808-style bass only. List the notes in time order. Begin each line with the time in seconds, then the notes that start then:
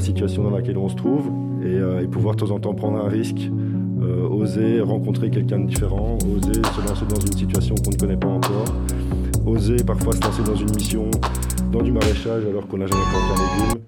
5.75 F#1
5.98 F#1
6.20 A1
6.31 F#1
6.43 F#1
7.55 B1
8.22 B2
8.66 B1
9.11 B1
9.34 A1
9.56 A1
10.01 A1
11.13 B1
11.80 B1
12.92 F#1
13.14 F#1
13.37 A1
13.48 F#1
13.59 F#1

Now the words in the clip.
situation dans laquelle on se trouve et, euh, pouvoir de temps en temps prendre un risque, euh, oser rencontrer quelqu'un de différent, oser se lancer dans une situation qu'on ne connaît pas encore, oser parfois se lancer dans une mission dans du maraîchage alors qu'on n'a jamais planté un légume.